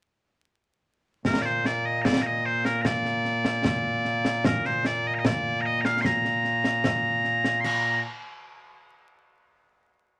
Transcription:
1.25 8.02 A#2 medium
1.25 8.02 A#3 medium
1.25 1.42 A#4 medium
1.25 concert bass drum medium
1.25 snare medium
1.42 1.66 C5 medium
1.42 1.45 D5 medium
1.42 snare soft
1.65 1.86 D5 medium
1.65 snare medium
1.86 2.02 D#5 medium
2.02 2.22 D5 medium
2.02 2.05 A#5 medium
2.02 concert bass drum soft
2.02 snare loud
2.22 2.26 A#5 medium
2.26 2.46 D#5 medium
2.46 2.65 C5 medium
2.65 2.82 A#4 medium
2.65 snare medium
2.82 2.86 A#5 medium
2.82 concert bass drum soft
2.82 snare medium
2.86 4.46 D5 medium
3.05 snare soft
3.25 snare soft
3.45 snare medium
3.65 concert bass drum medium
3.65 snare medium
4.05 snare soft
4.25 snare medium
4.45 4.66 A#4 medium
4.45 concert bass drum medium
4.45 snare loud
4.65 4.86 C5 medium
4.65 snare soft
4.85 5.07 D5 medium
4.85 snare medium
5.07 5.14 D#5 medium
5.14 5.19 A#5 medium
5.19 5.26 D#5 medium
5.25 5.61 D5 medium
5.25 concert bass drum medium
5.25 snare loud
5.61 5.66 A#5 medium
5.66 5.81 D#5 medium
5.81 6.01 F5 medium
5.81 5.85 A#5 medium
5.81 snare medium
6.01 6.05 C6 loud
6.01 concert bass drum soft
6.01 snare medium
6.05 7.60 A#5 loud
6.25 snare soft
6.44 snare soft
6.64 snare medium
6.84 concert bass drum soft
6.84 snare medium
7.24 snare soft
7.44 snare medium
7.60 7.64 C6 medium
7.64 8.02 A#5 medium
7.64 crash medium

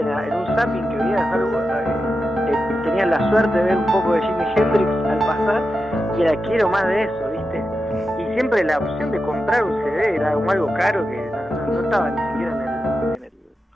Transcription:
0.00 0.52 A2 soft
0.00 0.52 A3 medium
0.00 0.52 A4 medium
0.00 0.15 D5 medium
0.00 0.31 F5 medium
0.00 0.52 A5 medium
0.15 0.42 D5 medium
0.31 0.49 F5 medium
0.48 1.82 D2 medium
0.48 0.76 E5 medium
0.66 0.94 A#3 medium
0.66 0.94 A#4 medium
0.83 1.11 E5 medium
1.00 1.28 A#3 medium
1.00 1.28 G5 medium
1.18 1.46 A#5 medium
1.34 1.62 A#3 medium
1.34 1.62 A#4 medium
1.53 1.80 E5 medium
1.69 1.96 G5 medium
1.85 3.14 D2 medium
1.85 2.13 E5 medium
2.04 2.30 A#3 medium
2.04 2.30 A#4 medium
2.22 2.48 E5 medium
2.36 2.63 A#3 medium
2.36 2.63 G5 medium
2.53 2.80 A#5 medium
2.70 2.96 A#3 medium
2.70 2.96 A#4 medium
2.87 3.12 E5 medium
3.03 3.19 G5 medium
3.19 4.50 C#2 medium
3.19 3.46 E5 medium
3.36 3.63 A3 medium
3.36 3.63 A4 medium
3.52 3.79 E5 medium
3.70 3.97 A3 medium
3.70 3.96 G5 medium
3.88 4.14 A5 medium
4.05 4.31 A3 medium
4.05 4.31 A4 medium
4.22 4.48 E5 medium
4.40 4.55 G5 medium
4.56 5.89 D2 medium
4.56 4.82 D5 medium
4.71 4.98 A3 medium
4.71 4.98 A4 medium
4.87 5.15 D5 medium
5.05 5.32 A3 medium
5.05 5.32 F5 medium
5.21 5.49 A5 medium
5.38 5.66 A3 medium
5.38 5.66 A4 soft
5.56 5.85 D5 medium
5.74 5.92 F5 medium
5.92 7.32 A1 medium
5.92 6.21 C#5 medium
6.09 6.38 A3 soft
6.09 6.38 A4 soft
6.27 6.56 C#5 medium
6.46 6.75 A3 soft
6.46 6.75 E5 medium
6.65 6.93 A5 medium
6.84 7.12 A3 soft
6.84 7.12 A4 soft
7.00 7.29 C#5 soft
7.21 7.48 E5 soft
7.37 7.66 E2 soft
7.37 7.66 C#5 soft
7.55 7.84 A3 soft
7.55 7.84 A4 soft
7.72 8.01 C#5 soft
7.90 8.19 A3 soft
7.90 8.19 E5 soft
8.08 8.37 A5 medium
8.25 8.55 A3 soft
8.25 8.55 A4 soft
8.43 8.73 C#5 soft
8.63 8.80 E5 soft
8.80 10.13 D2 medium
8.80 9.08 D5 medium
9.00 9.27 A3 soft
9.00 9.27 A4 soft
9.15 9.43 D5 medium
9.33 9.60 A3 soft
9.33 9.60 F5 soft
9.48 9.76 A5 medium
9.68 9.94 A3 soft
9.68 9.94 A4 soft
9.83 10.10 D5 soft
9.99 10.26 F5 soft
10.16 10.44 A2 soft
10.16 10.43 D5 soft
10.35 10.61 A3 soft
10.35 10.61 A4 soft
10.50 10.76 D5 soft
10.68 10.93 A3 soft
10.68 10.93 F5 medium
10.84 11.10 A5 medium
10.99 11.26 A3 soft
10.99 11.26 A4 soft
11.17 11.43 D5 soft
11.33 11.50 F5 medium
11.51 12.79 D2 medium
11.51 11.77 E5 soft
11.67 11.94 A#3 soft
11.67 11.93 A#4 soft
11.84 12.10 E5 medium
12.00 12.26 A#3 soft
12.00 12.26 G5 medium
12.17 12.43 A#5 medium
12.34 12.60 A#3 soft
12.34 12.60 A#4 soft
12.50 12.77 E5 medium
12.67 12.93 G5 medium
12.84 13.15 D2 medium
12.84 13.10 E5 medium
13.02 13.15 A#3 soft
13.02 13.15 A#4 medium

